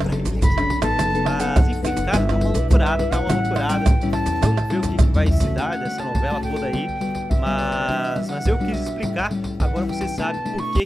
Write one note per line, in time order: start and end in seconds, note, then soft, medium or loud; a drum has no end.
0.00 0.21 F#1 loud
0.00 0.39 F#3 medium
0.00 pandeiro soft
0.00 tamborim medium
0.00 maracas soft
0.00 surdo soft
0.11 0.39 C#4 medium
0.11 0.39 D4 soft
0.11 0.39 A4 medium
0.11 pandeiro medium
0.25 0.38 A1 medium
0.25 pandeiro medium
0.25 maracas medium
0.25 surdo soft
0.41 0.66 F#1 medium
0.41 0.96 F#3 medium
0.41 0.82 B5 loud
0.41 pandeiro medium
0.41 maracas medium
0.41 surdo medium
0.57 0.81 C#4 medium
0.57 0.81 D4 medium
0.57 0.81 A4 medium
0.57 pandeiro soft
0.57 tamborim medium
0.57 maracas soft
0.70 pandeiro medium
0.70 surdo soft
0.81 0.95 A1 medium
0.81 1.13 B3 medium
0.81 1.13 D#4 medium
0.81 1.13 A4 medium
0.81 1.42 A5 loud
0.81 pandeiro medium
0.81 tamborim medium
0.81 maracas medium
0.81 surdo soft
0.98 1.47 F#1 medium
0.98 1.53 F#3 medium
0.98 pandeiro medium
0.98 tamborim medium
0.98 maracas medium
0.98 surdo medium
1.14 1.38 B3 medium
1.14 1.38 D#4 medium
1.14 1.38 A4 medium
1.14 pandeiro soft
1.14 maracas soft
1.26 pandeiro medium
1.26 tamborim medium
1.40 1.79 B3 soft
1.40 1.79 D#4 soft
1.40 1.80 A4 medium
1.40 1.84 F#5 medium
1.40 pandeiro medium
1.40 maracas medium
1.56 1.93 F#2 medium
1.56 2.11 F#3 medium
1.56 pandeiro medium
1.56 tamborim medium
1.56 maracas medium
1.56 surdo loud
1.72 pandeiro soft
1.72 maracas soft
1.82 2.02 B3 medium
1.82 2.03 D#4 medium
1.82 2.03 A4 medium
1.82 2.12 F#5 medium
1.82 pandeiro medium
1.82 tamborim medium
1.82 maracas medium
1.82 surdo soft
1.96 2.10 F#1 medium
1.96 pandeiro medium
1.96 maracas medium
2.13 2.50 G1 loud
2.13 2.68 G3 medium
2.13 2.22 D4 medium
2.13 2.22 E4 medium
2.13 2.23 B4 medium
2.13 2.67 E5 medium
2.13 pandeiro medium
2.13 tamborim medium
2.13 maracas medium
2.13 surdo medium
2.29 2.53 D4 medium
2.29 2.53 E4 medium
2.29 2.53 B4 medium
2.29 pandeiro soft
2.29 tamborim medium
2.29 maracas soft
2.29 surdo soft
2.41 pandeiro medium
2.54 2.67 B1 medium
2.54 2.94 D4 medium
2.54 2.94 E4 medium
2.54 2.94 B4 medium
2.54 pandeiro medium
2.54 maracas medium
2.54 surdo soft
2.70 2.95 G1 medium
2.70 3.26 G3 medium
2.70 3.12 E5 medium
2.70 pandeiro medium
2.70 maracas medium
2.70 surdo loud
2.86 pandeiro soft
2.86 tamborim medium
2.86 maracas soft
2.99 3.26 D4 medium
2.99 3.26 E4 medium
2.99 3.26 B4 medium
2.99 pandeiro medium
2.99 surdo soft
3.11 3.24 B1 medium
3.11 3.68 F#5 loud
3.11 pandeiro medium
3.11 tamborim medium
3.11 maracas medium
3.11 surdo soft
3.27 3.76 A1 medium
3.27 3.83 A2 medium
3.27 3.67 G3 medium
3.27 3.67 C#4 medium
3.27 3.67 E4 medium
3.27 pandeiro medium
3.27 tamborim medium
3.27 maracas medium
3.27 surdo medium
3.45 pandeiro soft
3.45 maracas soft
3.56 pandeiro medium
3.56 tamborim medium
3.68 3.94 G3 soft
3.68 3.94 C#4 medium
3.68 3.95 E4 soft
3.68 4.10 G5 medium
3.68 pandeiro medium
3.68 maracas medium
3.85 4.22 A2 medium
3.85 4.40 E3 medium
3.85 pandeiro medium
3.85 tamborim medium
3.85 maracas medium
3.85 surdo loud
4.01 4.53 G3 medium
4.01 4.54 C#4 medium
4.01 4.54 E4 medium
4.01 pandeiro soft
4.01 maracas soft
4.13 4.95 A5 medium
4.13 pandeiro medium
4.13 tamborim medium
4.13 surdo soft
4.26 4.39 E2 medium
4.26 pandeiro medium
4.26 maracas medium
4.43 4.79 A2 loud
4.43 4.98 A2 soft
4.43 pandeiro medium
4.43 tamborim medium
4.43 maracas medium
4.43 surdo medium
4.57 pandeiro soft
4.57 tamborim medium
4.57 maracas soft
4.57 surdo soft
4.70 5.09 G3 medium
4.70 5.09 C#4 medium
4.70 5.10 E4 medium
4.70 pandeiro medium
4.83 4.97 E2 medium
4.83 pandeiro medium
4.83 maracas medium
4.83 surdo soft
4.99 5.26 B1 medium
4.99 5.55 E3 medium
4.99 pandeiro medium
4.99 tamborim medium
4.99 maracas medium
4.99 surdo loud
5.14 5.39 G3 medium
5.14 5.39 C#4 medium
5.14 5.39 E4 medium
5.14 surdo loud
5.14 pandeiro soft
5.14 maracas soft
5.26 5.54 C#2 medium
5.26 5.56 E5 medium
5.26 surdo medium
5.26 pandeiro medium
5.40 5.85 A3 medium
5.40 5.85 C#4 medium
5.40 5.85 F#4 medium
5.40 pandeiro medium
5.40 maracas medium
5.40 surdo medium
5.58 6.12 D3 soft
5.58 6.01 F#5 medium
5.58 pandeiro medium
5.58 surdo soft
5.73 pandeiro soft
5.85 6.25 A3 soft
5.85 6.24 C#4 soft
5.85 6.25 F#4 soft
5.85 pandeiro soft
5.98 6.43 A5 medium
5.98 pandeiro medium
6.15 6.70 A2 soft
6.15 pandeiro medium
6.15 surdo medium
6.30 6.68 A3 medium
6.30 6.69 C#4 medium
6.30 6.69 F#4 medium
6.30 pandeiro soft
6.43 7.31 G5 medium
6.43 pandeiro soft
6.43 surdo soft
6.56 pandeiro medium
6.73 7.27 D3 medium
6.73 6.97 G3 soft
6.73 6.97 B3 soft
6.73 6.97 F#4 soft
6.73 pandeiro medium
6.73 surdo medium
6.88 pandeiro soft
6.88 surdo soft
7.00 7.39 G3 soft
7.00 7.39 B3 soft
7.00 7.39 F#4 soft
7.00 pandeiro soft
7.15 pandeiro medium
7.15 surdo soft
7.30 7.85 D3 medium
7.30 7.60 E5 medium
7.30 pandeiro medium
7.30 surdo medium
7.45 7.83 G3 soft
7.45 7.83 B3 medium
7.45 7.84 F#4 soft
7.45 pandeiro soft
7.58 7.89 D5 medium
7.58 pandeiro soft
7.72 pandeiro medium
7.72 surdo soft
7.87 8.42 E3 soft
7.87 8.12 G3 soft
7.87 8.12 D4 soft
7.87 8.12 F#4 soft
7.87 8.28 E5 medium
7.87 pandeiro medium
7.87 surdo soft
8.04 pandeiro soft
8.15 8.54 G3 soft
8.15 8.54 D4 soft
8.15 8.54 F#4 soft
8.15 pandeiro soft
8.28 8.74 F#5 medium
8.28 pandeiro medium
8.45 9.00 B2 medium
8.45 pandeiro medium
8.45 surdo medium
8.60 8.98 G3 medium
8.60 8.98 D4 medium
8.60 8.99 F#4 medium
8.60 pandeiro soft
8.72 9.32 E5 medium
8.72 pandeiro soft
8.72 surdo soft
8.86 pandeiro medium
9.02 9.57 A2 medium
9.02 9.19 G3 soft
9.02 9.19 C#4 soft
9.02 9.19 E4 soft
9.02 pandeiro medium
9.02 surdo soft
9.19 pandeiro soft
9.19 surdo soft
9.30 9.58 G3 soft
9.30 9.58 C#4 soft
9.30 9.58 E4 soft
9.30 pandeiro soft
9.44 pandeiro medium
9.44 surdo soft
9.60 10.14 E3 medium
9.60 9.88 F#5 medium
9.60 pandeiro medium
9.60 surdo medium
9.75 10.14 G3 soft
9.75 10.14 C#4 soft
9.75 10.14 E4 medium
9.75 pandeiro soft
9.89 10.16 G5 medium
9.89 pandeiro soft
9.89 surdo soft
10.01 pandeiro medium
10.01 surdo soft
10.18 10.72 B2 medium
10.18 10.34 A3 soft
10.18 10.35 D4 medium
10.18 10.35 E4 medium
10.18 10.61 A5 medium
10.18 pandeiro medium
10.18 surdo soft
10.34 pandeiro soft
10.45 10.80 A3 soft
10.45 10.80 D4 soft
10.45 10.80 E4 soft
10.45 pandeiro soft
10.58 10.80 C#6 medium
10.58 pandeiro medium
10.75 10.80 F#3 medium
10.75 pandeiro medium
10.75 surdo medium